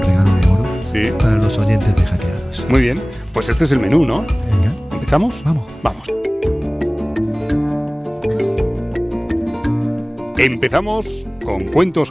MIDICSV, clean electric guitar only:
0, 0, Header, 1, 2, 480
1, 0, Start_track
1, 0, Key_signature, 4, "major"
1, 0, Tempo, 387347
1, 1007, Time_signature, 4, 2, 24, 8
1, 14440, End_track
2, 0, Start_track
2, 0, Title_t, "Clean electric guitar"
2, 0, Program_c, 0, 27
2, 311, Note_on_c, 0, 57, 102
2, 312, Note_on_c, 0, 61, 98
2, 320, Note_on_c, 0, 66, 107
2, 453, Note_off_c, 0, 57, 0
2, 453, Note_off_c, 0, 61, 0
2, 457, Note_off_c, 0, 66, 0
2, 787, Note_on_c, 0, 57, 95
2, 796, Note_on_c, 0, 66, 107
2, 798, Note_on_c, 0, 61, 85
2, 931, Note_off_c, 0, 57, 0
2, 936, Note_off_c, 0, 66, 0
2, 937, Note_off_c, 0, 61, 0
2, 1277, Note_on_c, 0, 56, 79
2, 1286, Note_on_c, 0, 64, 91
2, 1291, Note_on_c, 0, 66, 95
2, 1417, Note_off_c, 0, 56, 0
2, 1421, Note_off_c, 0, 64, 0
2, 1423, Note_off_c, 0, 66, 0
2, 1769, Note_on_c, 0, 56, 92
2, 1775, Note_on_c, 0, 64, 91
2, 1778, Note_on_c, 0, 66, 87
2, 1903, Note_off_c, 0, 56, 0
2, 1906, Note_off_c, 0, 64, 0
2, 1908, Note_off_c, 0, 66, 0
2, 2239, Note_on_c, 0, 56, 90
2, 2247, Note_on_c, 0, 64, 113
2, 2250, Note_on_c, 0, 66, 118
2, 2378, Note_off_c, 0, 56, 0
2, 2382, Note_off_c, 0, 64, 0
2, 2384, Note_off_c, 0, 66, 0
2, 2717, Note_on_c, 0, 56, 87
2, 2722, Note_on_c, 0, 64, 78
2, 2730, Note_on_c, 0, 66, 90
2, 2857, Note_off_c, 0, 56, 0
2, 2860, Note_off_c, 0, 64, 0
2, 2864, Note_off_c, 0, 66, 0
2, 3193, Note_on_c, 0, 56, 90
2, 3200, Note_on_c, 0, 64, 104
2, 3202, Note_on_c, 0, 66, 98
2, 3335, Note_off_c, 0, 56, 0
2, 3339, Note_off_c, 0, 64, 0
2, 3340, Note_off_c, 0, 66, 0
2, 3674, Note_on_c, 0, 56, 84
2, 3676, Note_on_c, 0, 64, 88
2, 3687, Note_on_c, 0, 66, 97
2, 3816, Note_off_c, 0, 56, 0
2, 3817, Note_off_c, 0, 64, 0
2, 3823, Note_off_c, 0, 66, 0
2, 4160, Note_on_c, 0, 56, 84
2, 4166, Note_on_c, 0, 64, 96
2, 4169, Note_on_c, 0, 66, 105
2, 4299, Note_off_c, 0, 56, 0
2, 4302, Note_off_c, 0, 64, 0
2, 4304, Note_off_c, 0, 66, 0
2, 4635, Note_on_c, 0, 56, 92
2, 4645, Note_on_c, 0, 64, 94
2, 4648, Note_on_c, 0, 66, 102
2, 4776, Note_off_c, 0, 56, 0
2, 4782, Note_off_c, 0, 64, 0
2, 4783, Note_off_c, 0, 66, 0
2, 5113, Note_on_c, 0, 57, 96
2, 5122, Note_on_c, 0, 61, 102
2, 5125, Note_on_c, 0, 64, 105
2, 5255, Note_off_c, 0, 57, 0
2, 5260, Note_off_c, 0, 61, 0
2, 5262, Note_off_c, 0, 64, 0
2, 5596, Note_on_c, 0, 57, 95
2, 5603, Note_on_c, 0, 61, 104
2, 5607, Note_on_c, 0, 64, 109
2, 5737, Note_off_c, 0, 57, 0
2, 5741, Note_off_c, 0, 61, 0
2, 5742, Note_off_c, 0, 64, 0
2, 6078, Note_on_c, 0, 57, 90
2, 6085, Note_on_c, 0, 61, 102
2, 6090, Note_on_c, 0, 64, 96
2, 6218, Note_off_c, 0, 57, 0
2, 6222, Note_off_c, 0, 61, 0
2, 6224, Note_off_c, 0, 64, 0
2, 6560, Note_on_c, 0, 57, 90
2, 6570, Note_on_c, 0, 61, 90
2, 6572, Note_on_c, 0, 64, 113
2, 6699, Note_off_c, 0, 57, 0
2, 6704, Note_off_c, 0, 61, 0
2, 6705, Note_off_c, 0, 64, 0
2, 7029, Note_on_c, 0, 57, 85
2, 7038, Note_on_c, 0, 61, 96
2, 7043, Note_on_c, 0, 66, 92
2, 7173, Note_off_c, 0, 57, 0
2, 7178, Note_off_c, 0, 61, 0
2, 7181, Note_off_c, 0, 66, 0
2, 7512, Note_on_c, 0, 57, 95
2, 7525, Note_on_c, 0, 61, 91
2, 7528, Note_on_c, 0, 66, 92
2, 7655, Note_off_c, 0, 57, 0
2, 7661, Note_off_c, 0, 61, 0
2, 7663, Note_off_c, 0, 66, 0
2, 7994, Note_on_c, 0, 57, 93
2, 8008, Note_on_c, 0, 61, 91
2, 8009, Note_on_c, 0, 66, 106
2, 8136, Note_off_c, 0, 57, 0
2, 8142, Note_off_c, 0, 61, 0
2, 8143, Note_off_c, 0, 66, 0
2, 8468, Note_on_c, 0, 57, 91
2, 8477, Note_on_c, 0, 61, 97
2, 8482, Note_on_c, 0, 66, 107
2, 8612, Note_off_c, 0, 57, 0
2, 8617, Note_off_c, 0, 61, 0
2, 8619, Note_off_c, 0, 66, 0
2, 8947, Note_on_c, 0, 56, 86
2, 8956, Note_on_c, 0, 64, 93
2, 8956, Note_on_c, 0, 66, 93
2, 9092, Note_off_c, 0, 56, 0
2, 9096, Note_off_c, 0, 64, 0
2, 9096, Note_off_c, 0, 66, 0
2, 9426, Note_on_c, 0, 56, 96
2, 9428, Note_on_c, 0, 64, 92
2, 9435, Note_on_c, 0, 66, 101
2, 9571, Note_off_c, 0, 56, 0
2, 9572, Note_off_c, 0, 64, 0
2, 9575, Note_off_c, 0, 66, 0
2, 9910, Note_on_c, 0, 56, 94
2, 9920, Note_on_c, 0, 64, 101
2, 9922, Note_on_c, 0, 66, 92
2, 10053, Note_off_c, 0, 56, 0
2, 10058, Note_off_c, 0, 64, 0
2, 10059, Note_off_c, 0, 66, 0
2, 10388, Note_on_c, 0, 56, 80
2, 10401, Note_on_c, 0, 64, 85
2, 10407, Note_on_c, 0, 66, 105
2, 10532, Note_off_c, 0, 56, 0
2, 10538, Note_off_c, 0, 64, 0
2, 10541, Note_off_c, 0, 66, 0
2, 10870, Note_on_c, 0, 56, 80
2, 10877, Note_on_c, 0, 64, 99
2, 10888, Note_on_c, 0, 66, 95
2, 11012, Note_off_c, 0, 56, 0
2, 11016, Note_off_c, 0, 64, 0
2, 11021, Note_off_c, 0, 66, 0
2, 11355, Note_on_c, 0, 56, 90
2, 11359, Note_on_c, 0, 64, 100
2, 11366, Note_on_c, 0, 66, 104
2, 11495, Note_off_c, 0, 56, 0
2, 11497, Note_off_c, 0, 64, 0
2, 11500, Note_off_c, 0, 66, 0
2, 11824, Note_on_c, 0, 56, 94
2, 11830, Note_on_c, 0, 64, 87
2, 11838, Note_on_c, 0, 66, 102
2, 11969, Note_off_c, 0, 56, 0
2, 11972, Note_off_c, 0, 64, 0
2, 11976, Note_off_c, 0, 66, 0
2, 12305, Note_on_c, 0, 56, 85
2, 12317, Note_on_c, 0, 64, 77
2, 12319, Note_on_c, 0, 66, 86
2, 12449, Note_off_c, 0, 56, 0
2, 12455, Note_off_c, 0, 64, 0
2, 12456, Note_off_c, 0, 66, 0
2, 14440, End_track
0, 0, End_of_file